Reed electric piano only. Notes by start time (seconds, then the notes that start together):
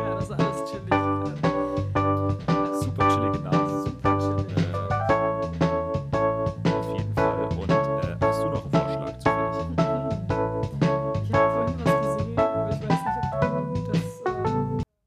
Already playing: C#4 E4 A4 C#5
0.39 C#4 E4 A4 C#5
0.91 D4 G4 B4 D5
1.43 D4 G4 B4 C#5
1.95 D4 G4 B4 D5
2.48 D4 G4 B4 D5
3.00 D4 G4 B4 D5
3.52 D4 G4 B4 D5
4.05 D4 G4 B4 D5
4.74 B4 D5
4.91 D5 F#5
5.00 E5 G5
5.09 C#4 E4 A4 C#5
5.61 C#4 E4 A4 C#5
6.13 C#4 E4 A4 C#5
6.65 C#4 E4 A4 B4
7.17 C#4 E4 A4 B4
7.70 C#4 E4 A4 C#5
8.22 C#4 E4 A4 C#5
8.74 C#4 E4 A4 E5
9.26 C#4 E4 A4 C#5
9.78 C#4 E4 A4 E5
10.30 C#4 E4 A4 B4
10.82 C#4 E4 A4 C#5
11.34 C#4 E4 A4 C#5
11.86 C#4 E4 A4 C#5
12.37 C#4 E4 A4 E5
12.90 G5 B5
13.06 F#5 A5
13.32 C#5 E5
13.41 E3 F#3 B3 B4
14.26 F#4
14.45 C#3 G3 B3 A4